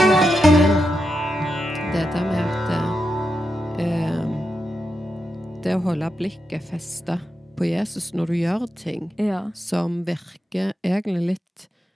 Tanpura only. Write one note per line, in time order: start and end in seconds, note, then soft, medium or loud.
0.00 1.86 D2 medium
0.00 0.45 A2 medium
0.00 0.12 D3 medium
0.12 0.92 D3 medium
0.45 2.32 A2 medium
0.92 1.40 D3 medium
1.40 8.55 D3 medium
1.87 9.02 D2 medium
2.32 9.47 A2 medium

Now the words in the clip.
ja. Men det der med at eh, Det å holde blikket festa på Jesus når du gjør ting Ja. som virker egentlig litt